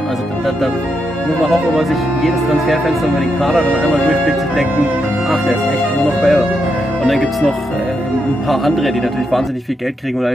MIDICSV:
0, 0, Header, 1, 5, 480
1, 0, Start_track
1, 0, Tempo, 522193
1, 294, Time_signature, 3, 2, 24, 8
1, 4135, Tempo, 533333
1, 6535, Tempo, 561272
1, 8509, End_track
2, 0, Start_track
2, 0, Title_t, "Violin"
2, 0, Program_c, 0, 40
2, 0, Note_on_c, 0, 80, 73
2, 293, Note_off_c, 0, 80, 0
2, 298, Note_on_c, 0, 77, 94
2, 1716, Note_off_c, 0, 77, 0
2, 1739, Note_on_c, 0, 81, 95
2, 2685, Note_on_c, 0, 77, 100
2, 2699, Note_off_c, 0, 81, 0
2, 4136, Note_on_c, 0, 76, 80
2, 4149, Note_off_c, 0, 77, 0
2, 4618, Note_on_c, 0, 77, 105
2, 4632, Note_off_c, 0, 76, 0
2, 6042, Note_off_c, 0, 77, 0
2, 6047, Note_on_c, 0, 76, 102
2, 6996, Note_on_c, 0, 77, 77
2, 7009, Note_off_c, 0, 76, 0
2, 8443, Note_on_c, 0, 76, 70
2, 8455, Note_off_c, 0, 77, 0
2, 8509, Note_off_c, 0, 76, 0
2, 8509, End_track
3, 0, Start_track
3, 0, Title_t, "Cello"
3, 0, Program_c, 1, 42
3, 0, Note_on_c, 1, 63, 104
3, 265, Note_off_c, 1, 63, 0
3, 290, Note_on_c, 1, 65, 101
3, 528, Note_off_c, 1, 65, 0
3, 532, Note_on_c, 1, 68, 111
3, 767, Note_on_c, 1, 70, 96
3, 781, Note_off_c, 1, 68, 0
3, 1007, Note_on_c, 1, 73, 114
3, 1020, Note_off_c, 1, 70, 0
3, 1247, Note_on_c, 1, 72, 127
3, 1261, Note_off_c, 1, 73, 0
3, 1492, Note_on_c, 1, 70, 117
3, 1505, Note_off_c, 1, 72, 0
3, 1723, Note_off_c, 1, 70, 0
3, 1729, Note_on_c, 1, 65, 127
3, 3137, Note_off_c, 1, 65, 0
3, 3164, Note_on_c, 1, 70, 127
3, 3642, Note_off_c, 1, 70, 0
3, 3653, Note_on_c, 1, 73, 127
3, 4123, Note_off_c, 1, 73, 0
3, 4128, Note_on_c, 1, 72, 127
3, 4611, Note_on_c, 1, 77, 127
3, 4624, Note_off_c, 1, 72, 0
3, 5330, Note_off_c, 1, 77, 0
3, 5335, Note_on_c, 1, 75, 127
3, 5407, Note_off_c, 1, 75, 0
3, 5573, Note_on_c, 1, 73, 127
3, 6050, Note_on_c, 1, 72, 117
3, 6064, Note_off_c, 1, 73, 0
3, 6402, Note_off_c, 1, 72, 0
3, 6407, Note_on_c, 1, 70, 111
3, 6457, Note_off_c, 1, 70, 0
3, 6526, Note_on_c, 1, 67, 108
3, 6595, Note_off_c, 1, 67, 0
3, 6763, Note_on_c, 1, 64, 99
3, 6832, Note_off_c, 1, 64, 0
3, 6997, Note_on_c, 1, 63, 100
3, 7225, Note_off_c, 1, 63, 0
3, 7230, Note_on_c, 1, 65, 100
3, 7470, Note_on_c, 1, 60, 99
3, 7482, Note_off_c, 1, 65, 0
3, 8509, Note_off_c, 1, 60, 0
3, 8509, End_track
4, 0, Start_track
4, 0, Title_t, "Grand piano"
4, 0, Program_c, 2, 0
4, 0, Control_c, 2, 64, 127
4, 0, Note_on_c, 2, 44, 72
4, 0, Note_on_c, 2, 51, 66
4, 65, Note_on_c, 2, 63, 62
4, 131, Note_off_c, 2, 51, 0
4, 184, Note_on_c, 2, 68, 59
4, 251, Note_off_c, 2, 63, 0
4, 279, Note_off_c, 2, 44, 0
4, 299, Note_off_c, 2, 68, 0
4, 305, Note_on_c, 2, 34, 80
4, 312, Control_c, 2, 64, 0
4, 431, Note_on_c, 2, 41, 64
4, 489, Control_c, 2, 64, 127
4, 547, Note_on_c, 2, 61, 66
4, 617, Note_off_c, 2, 41, 0
4, 667, Note_on_c, 2, 65, 68
4, 735, Note_off_c, 2, 61, 0
4, 782, Note_on_c, 2, 70, 74
4, 855, Note_off_c, 2, 65, 0
4, 901, Note_on_c, 2, 73, 74
4, 972, Note_off_c, 2, 70, 0
4, 1025, Note_on_c, 2, 77, 69
4, 1091, Note_off_c, 2, 73, 0
4, 1141, Note_on_c, 2, 70, 72
4, 1214, Note_off_c, 2, 77, 0
4, 1259, Note_on_c, 2, 61, 71
4, 1333, Note_off_c, 2, 70, 0
4, 1375, Note_on_c, 2, 41, 69
4, 1453, Note_off_c, 2, 61, 0
4, 1504, Note_on_c, 2, 58, 67
4, 1572, Note_off_c, 2, 41, 0
4, 1625, Note_on_c, 2, 41, 60
4, 1697, Note_off_c, 2, 58, 0
4, 1712, Note_off_c, 2, 34, 0
4, 1742, Note_on_c, 2, 36, 97
4, 1744, Note_off_c, 2, 41, 0
4, 1759, Control_c, 2, 64, 0
4, 1865, Note_on_c, 2, 48, 68
4, 1896, Control_c, 2, 64, 127
4, 1982, Note_on_c, 2, 63, 67
4, 2057, Note_off_c, 2, 48, 0
4, 2099, Note_on_c, 2, 65, 72
4, 2175, Note_off_c, 2, 63, 0
4, 2221, Note_on_c, 2, 69, 75
4, 2293, Note_off_c, 2, 65, 0
4, 2338, Note_on_c, 2, 75, 79
4, 2413, Note_off_c, 2, 69, 0
4, 2461, Note_on_c, 2, 77, 66
4, 2529, Note_off_c, 2, 75, 0
4, 2582, Note_on_c, 2, 69, 77
4, 2649, Note_off_c, 2, 77, 0
4, 2667, Note_off_c, 2, 36, 0
4, 2692, Note_on_c, 2, 34, 93
4, 2698, Note_off_c, 2, 69, 0
4, 2713, Control_c, 2, 64, 0
4, 2811, Note_on_c, 2, 41, 77
4, 2844, Control_c, 2, 64, 127
4, 2926, Note_on_c, 2, 61, 75
4, 3003, Note_off_c, 2, 41, 0
4, 3043, Note_on_c, 2, 65, 75
4, 3121, Note_off_c, 2, 61, 0
4, 3152, Note_off_c, 2, 34, 0
4, 3166, Note_on_c, 2, 34, 98
4, 3168, Note_off_c, 2, 65, 0
4, 3188, Control_c, 2, 64, 0
4, 3282, Note_on_c, 2, 41, 73
4, 3350, Control_c, 2, 64, 127
4, 3411, Note_on_c, 2, 61, 78
4, 3481, Note_off_c, 2, 41, 0
4, 3532, Note_on_c, 2, 65, 78
4, 3606, Note_off_c, 2, 61, 0
4, 3664, Note_on_c, 2, 67, 85
4, 3727, Note_off_c, 2, 65, 0
4, 3780, Note_on_c, 2, 73, 73
4, 3852, Note_off_c, 2, 67, 0
4, 3902, Note_on_c, 2, 77, 75
4, 3970, Note_off_c, 2, 73, 0
4, 4017, Note_on_c, 2, 67, 77
4, 4091, Note_off_c, 2, 77, 0
4, 4104, Note_off_c, 2, 34, 0
4, 4137, Note_off_c, 2, 67, 0
4, 4138, Note_on_c, 2, 36, 95
4, 4154, Control_c, 2, 64, 0
4, 4267, Note_on_c, 2, 43, 74
4, 4320, Control_c, 2, 64, 127
4, 4389, Note_on_c, 2, 60, 78
4, 4457, Note_off_c, 2, 43, 0
4, 4506, Note_on_c, 2, 64, 74
4, 4579, Note_off_c, 2, 60, 0
4, 4609, Note_off_c, 2, 36, 0
4, 4616, Note_on_c, 2, 44, 93
4, 4625, Note_off_c, 2, 64, 0
4, 4638, Control_c, 2, 64, 0
4, 4748, Note_on_c, 2, 53, 70
4, 4774, Control_c, 2, 64, 127
4, 4863, Note_on_c, 2, 60, 76
4, 4937, Note_off_c, 2, 53, 0
4, 4981, Note_on_c, 2, 65, 81
4, 5055, Note_off_c, 2, 60, 0
4, 5092, Note_on_c, 2, 68, 82
4, 5174, Note_off_c, 2, 65, 0
4, 5212, Note_on_c, 2, 72, 77
4, 5289, Note_off_c, 2, 68, 0
4, 5334, Note_on_c, 2, 77, 81
4, 5409, Note_off_c, 2, 72, 0
4, 5454, Note_on_c, 2, 68, 73
4, 5529, Note_off_c, 2, 77, 0
4, 5549, Note_off_c, 2, 44, 0
4, 5571, Note_on_c, 2, 34, 88
4, 5577, Note_off_c, 2, 68, 0
4, 5597, Control_c, 2, 64, 0
4, 5696, Note_on_c, 2, 41, 74
4, 5749, Control_c, 2, 64, 127
4, 5817, Note_on_c, 2, 65, 81
4, 5889, Note_off_c, 2, 41, 0
4, 5942, Note_on_c, 2, 67, 73
4, 6009, Note_off_c, 2, 65, 0
4, 6038, Note_off_c, 2, 34, 0
4, 6057, Note_on_c, 2, 36, 92
4, 6059, Note_off_c, 2, 67, 0
4, 6076, Control_c, 2, 64, 0
4, 6172, Note_on_c, 2, 43, 67
4, 6234, Control_c, 2, 64, 127
4, 6288, Note_on_c, 2, 64, 69
4, 6365, Note_off_c, 2, 43, 0
4, 6408, Note_on_c, 2, 70, 70
4, 6484, Note_off_c, 2, 64, 0
4, 6526, Note_on_c, 2, 67, 73
4, 6602, Note_off_c, 2, 70, 0
4, 6643, Note_on_c, 2, 76, 76
4, 6717, Note_off_c, 2, 67, 0
4, 6768, Note_on_c, 2, 82, 60
4, 6834, Note_off_c, 2, 76, 0
4, 6881, Note_on_c, 2, 67, 66
4, 6955, Note_off_c, 2, 82, 0
4, 6975, Note_off_c, 2, 36, 0
4, 6994, Note_on_c, 2, 37, 76
4, 7001, Note_off_c, 2, 67, 0
4, 7018, Control_c, 2, 64, 0
4, 7114, Note_on_c, 2, 44, 64
4, 7183, Control_c, 2, 64, 127
4, 7228, Note_on_c, 2, 65, 67
4, 7308, Note_off_c, 2, 44, 0
4, 7350, Note_on_c, 2, 68, 65
4, 7426, Note_off_c, 2, 65, 0
4, 7462, Note_off_c, 2, 37, 0
4, 7468, Note_on_c, 2, 36, 76
4, 7476, Note_off_c, 2, 68, 0
4, 7497, Control_c, 2, 64, 0
4, 7586, Note_on_c, 2, 48, 61
4, 7643, Control_c, 2, 64, 127
4, 7710, Note_on_c, 2, 65, 67
4, 7790, Note_off_c, 2, 48, 0
4, 7838, Note_on_c, 2, 68, 69
4, 7914, Note_off_c, 2, 65, 0
4, 7956, Note_on_c, 2, 65, 68
4, 8038, Note_off_c, 2, 68, 0
4, 8080, Note_on_c, 2, 77, 63
4, 8158, Note_off_c, 2, 65, 0
4, 8201, Note_on_c, 2, 80, 63
4, 8280, Note_off_c, 2, 77, 0
4, 8330, Note_on_c, 2, 65, 62
4, 8401, Note_off_c, 2, 80, 0
4, 8419, Note_off_c, 2, 36, 0
4, 8453, Note_off_c, 2, 65, 0
4, 8453, Note_on_c, 2, 36, 77
4, 8473, Control_c, 2, 64, 0
4, 8509, Note_off_c, 2, 36, 0
4, 8509, End_track
5, 0, Start_track
5, 0, Title_t, "Viola"
5, 0, Program_c, 3, 41
5, 0, Note_on_c, 3, 60, 73
5, 294, Note_off_c, 3, 60, 0
5, 299, Note_on_c, 3, 61, 76
5, 1717, Note_off_c, 3, 61, 0
5, 1748, Note_on_c, 3, 63, 82
5, 2700, Note_on_c, 3, 61, 91
5, 2714, Note_off_c, 3, 63, 0
5, 4148, Note_on_c, 3, 60, 92
5, 4162, Note_off_c, 3, 61, 0
5, 5585, Note_on_c, 3, 55, 84
5, 5599, Note_off_c, 3, 60, 0
5, 6057, Note_off_c, 3, 55, 0
5, 6062, Note_on_c, 3, 58, 84
5, 7003, Note_on_c, 3, 56, 79
5, 7016, Note_off_c, 3, 58, 0
5, 8452, Note_on_c, 3, 55, 75
5, 8465, Note_off_c, 3, 56, 0
5, 8509, Note_off_c, 3, 55, 0
5, 8509, End_track
0, 0, End_of_file